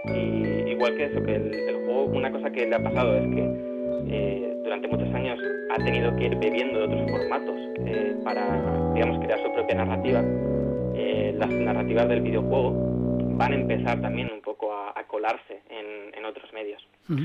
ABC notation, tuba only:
X:1
M:4/4
L:1/16
Q:"Swing 16ths" 1/4=84
K:Bdor
V:1 name="Tuba" clef=bass
A,,,4 z G,,, G,,,2 z3 A,,, z3 A,,, | B,,,4 z C,, C,,2 z3 B,,,2 z3 | B,,,4 z A,,, A,,,2 z3 B,,, z3 ^D,, | E,,4 z F,, F,,2 B,,,2 C,,2 B,,, z G,,, A,,, |
B,,,16 |]